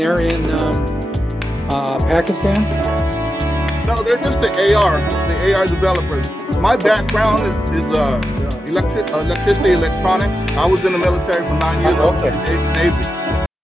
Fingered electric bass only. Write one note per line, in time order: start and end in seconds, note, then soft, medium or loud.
0.16 0.53 A1 loud
0.58 0.80 A1 medium
0.86 0.98 G1 medium
1.14 1.52 A1 medium
1.58 1.68 E1 medium
2.00 2.11 D2 medium
2.42 2.79 D2 loud
2.85 3.07 D2 medium
3.12 3.24 A1 medium
3.40 3.79 D2 medium
3.84 3.94 D2 medium
4.25 4.37 D2 medium
4.69 5.06 D2 loud
5.11 5.33 D2 medium
5.39 5.51 A1 medium
5.67 6.05 D2 medium
6.11 6.21 D2 medium
6.52 6.64 G1 loud
6.96 7.33 G1 loud
7.38 7.60 G1 medium
7.66 7.78 D2 medium
7.94 8.32 G1 medium
8.37 8.47 G1 medium
8.79 8.91 A1 medium
9.22 9.59 A1 loud
9.64 9.86 A1 medium
9.91 10.03 G1 medium
10.20 10.58 A1 medium
10.64 10.74 A1 medium
11.05 11.17 D2 medium
11.49 11.85 D2 loud
11.90 12.12 D2 medium
12.18 12.30 A1 medium
12.47 12.85 D2 medium
12.90 13.00 D2 medium
13.31 13.43 D2 loud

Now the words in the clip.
they're in um, uh, Pakistan? No, they're just the AR, the AR developers. My background is is uh, uh electric electricity electronics. I was in the military for nine years. Oh, okay. I was in the Navy,